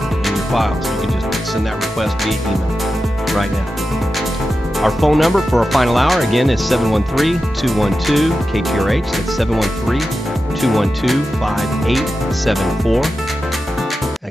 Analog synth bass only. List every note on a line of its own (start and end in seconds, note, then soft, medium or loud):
0.00 0.33 A1 loud
0.36 1.30 E1 medium
1.33 1.54 A1 loud
1.58 1.92 A1 loud
1.96 2.05 E1 medium
2.31 2.51 C2 medium
2.55 3.25 A1 loud
3.28 4.23 A1 loud
4.26 5.21 E1 medium
5.23 5.44 A1 medium
5.48 5.82 A1 loud
5.86 5.95 E1 medium
6.21 6.32 A1 loud
6.46 7.16 F1 loud
7.19 8.13 F1 loud
8.16 9.11 C2 medium
9.14 9.34 F1 medium
9.38 9.72 F1 loud
9.77 9.85 C2 medium
10.12 10.32 A1 loud
10.36 11.06 D2 loud
11.09 12.04 D2 loud
12.07 13.01 A1 medium
13.04 13.25 D2 loud
13.29 13.63 D2 loud
13.67 13.76 A1 medium
14.02 14.13 D2 loud